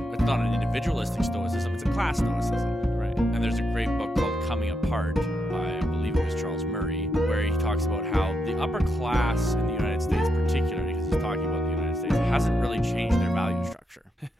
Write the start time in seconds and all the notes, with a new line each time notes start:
Already playing: A#2 A#3 C#4 F4 A#4
0.19 A#1 A#2 C#4
0.53 C5
0.86 A#1
1.18 F2 A#3
1.53 F4
1.85 A#1 C#4
2.18 A#1 A#2 C#4
2.52 C5
2.83 A#1
3.17 A#1 A#3
3.52 F4
3.86 C#4
4.16 D#2 D#3 C5
4.83 D#2
5.16 A#1 D#4 A#4
5.50 F#4
5.81 D#2 F#4
6.14 D#2 D#3 A#4
6.81 D#2
7.14 D#2 D#4 C5
7.49 F#4
7.81 F#4
8.14 D#2 D#3 A#4
8.48 F#4
8.80 D#2
9.12 A#1 D#4 C5
9.47 F#4
9.79 D#2 F#4
10.11 D#2 D#3 A#4
10.46 F#4
10.77 D#2
11.12 D#2 D#4 A#4
11.44 F#4
11.77 F#4
12.09 A#1 A#2 A#3 C#4 F4 C#5
12.44 F4
12.78 A#1
13.09 F2 A#3 C5
13.24 C#5